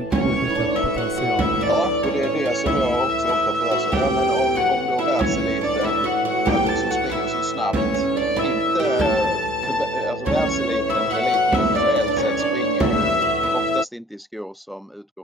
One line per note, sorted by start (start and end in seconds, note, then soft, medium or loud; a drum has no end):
0.10 5.18 A2 medium
0.10 5.17 E3 medium
0.10 0.50 C#4 medium
0.10 0.75 C#5 medium
0.10 frame drum medium
0.50 0.55 E4 soft
0.55 0.76 D4 medium
0.75 0.95 E4 medium
0.75 0.96 E5 medium
0.75 frame drum medium
0.96 1.16 F#4 medium
0.96 1.40 F#5 medium
0.96 frame drum soft
1.17 1.38 F#4 medium
1.39 1.60 E4 medium
1.39 1.62 E5 medium
1.39 frame drum medium
1.61 2.03 D4 medium
1.61 2.03 D5 medium
2.03 2.22 C#4 medium
2.03 2.23 C#5 medium
2.03 frame drum medium
2.23 2.44 C#4 medium
2.23 2.46 C#5 medium
2.23 frame drum soft
2.46 2.66 C#4 medium
2.46 2.66 C#5 medium
2.66 3.28 E4 medium
2.66 3.09 E5 loud
2.66 frame drum medium
3.09 3.31 E5 medium
3.29 3.71 E4 medium
3.29 3.93 E5 medium
3.29 frame drum medium
3.51 frame drum soft
3.71 3.92 F#4 medium
3.92 4.55 G4 medium
3.92 4.57 G5 loud
3.92 frame drum medium
4.55 4.98 F#4 medium
4.55 4.99 F#5 medium
4.55 frame drum medium
4.99 5.18 E4 medium
4.99 5.20 E5 medium
5.18 10.25 A2 medium
5.18 10.25 E3 medium
5.18 5.61 C#4 medium
5.18 5.63 C#5 loud
5.18 frame drum medium
5.61 5.83 D4 medium
5.61 5.84 D5 medium
5.81 6.04 E4 medium
5.81 6.05 E5 medium
5.81 frame drum medium
6.04 6.24 F#4 medium
6.04 6.27 F#5 medium
6.04 frame drum soft
6.25 6.45 F#4 medium
6.25 6.48 F#5 medium
6.46 6.66 G4 medium
6.46 6.68 G5 loud
6.46 frame drum medium
6.66 6.88 A4 medium
6.66 6.90 A5 medium
6.90 7.11 F#4 medium
6.90 7.12 F#5 medium
7.10 7.55 E4 medium
7.10 7.58 E5 medium
7.10 frame drum medium
7.31 frame drum soft
7.73 7.93 C#4 medium
7.73 8.16 C#5 loud
7.73 frame drum medium
7.94 8.16 C#4 medium
8.16 8.36 D4 medium
8.16 8.38 D5 medium
8.36 8.80 E4 medium
8.36 8.79 E5 medium
8.36 frame drum medium
8.59 frame drum soft
8.79 8.99 G4 medium
8.79 9.00 G5 medium
8.99 10.01 A4 medium
8.99 10.01 A5 loud
8.99 frame drum medium
9.63 frame drum medium
9.85 frame drum soft
10.06 frame drum soft
10.26 13.85 A2 medium
10.26 13.85 E3 medium
10.26 10.85 C#4 medium
10.26 10.90 C#5 medium
10.26 10.89 C#5 medium
10.26 frame drum medium
10.88 11.10 E4 medium
10.88 11.11 E5 medium
10.88 11.12 E5 medium
10.88 frame drum medium
11.10 11.32 F#4 medium
11.10 11.18 F#5 medium
11.10 11.54 F#5 medium
11.10 frame drum soft
11.16 11.24 E5 medium
11.23 11.53 F#5 medium
11.34 11.54 F#4 medium
11.51 11.75 E4 medium
11.51 11.74 E5 medium
11.51 11.75 E5 loud
11.51 frame drum medium
11.72 11.95 D4 medium
11.72 11.94 D5 medium
11.72 11.96 D5 medium
11.95 12.00 D4 medium
11.95 12.15 D5 medium
11.95 12.17 D5 medium
12.01 12.06 D4 medium
12.08 12.18 D4 medium
12.16 12.39 C#4 medium
12.16 12.36 C#5 medium
12.16 12.60 C#5 medium
12.16 frame drum medium
12.37 12.80 D4 medium
12.37 12.47 D5 medium
12.37 frame drum soft
12.59 12.78 C#5 medium
12.59 12.81 C#5 medium
12.80 13.22 E4 medium
12.80 13.39 E5 medium
12.80 13.44 E5 loud
12.80 frame drum medium
13.22 13.43 F#4 medium
13.42 13.85 E4 medium
13.42 13.85 E5 medium
13.42 frame drum medium
13.64 frame drum soft